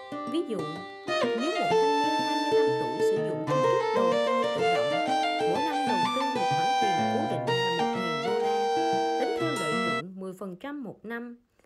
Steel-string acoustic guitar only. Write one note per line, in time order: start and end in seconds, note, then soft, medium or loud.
0.00 0.23 G2 medium
0.00 0.57 G4 medium
0.12 1.69 D4 medium
0.27 0.71 B3 medium
0.59 1.71 G4 medium
0.76 1.20 G2 medium
1.08 1.70 F4 medium
1.23 1.67 B3 medium
1.70 2.15 F3 medium
1.70 2.50 A4 medium
2.03 3.61 D#4 medium
2.19 2.63 C4 medium
2.51 2.98 A4 medium
2.67 3.11 C3 medium
2.99 3.61 A4 medium
3.16 3.47 D#3 medium
3.47 3.63 D3 medium
3.63 4.08 C3 medium
3.63 4.42 A#4 medium
3.96 4.60 A#3 medium
4.11 4.56 G3 medium
4.44 4.57 A#4 medium
4.58 5.03 F3 medium
4.58 5.38 A4 medium
4.90 5.53 D#4 medium
5.07 5.52 C4 medium
5.40 5.54 A4 medium
5.54 5.99 G2 medium
5.54 6.34 B4 medium
5.87 7.45 B3 medium
6.03 6.47 G3 medium
6.35 7.45 B4 medium
6.51 6.95 D3 medium
6.82 7.45 F4 medium
6.98 7.29 A2 medium
7.30 7.46 B2 medium
7.47 7.92 C3 medium
7.47 8.27 A#4 medium
7.79 9.71 A#3 medium
7.95 8.40 G3 medium
8.27 9.40 A#4 medium
8.44 8.88 G2 medium
8.77 9.59 E4 medium
8.93 9.36 G3 medium
9.40 9.84 C3 medium
9.40 9.56 G4 medium
9.56 10.01 A#4 medium
9.72 10.01 A#3 medium
9.87 10.01 G3 medium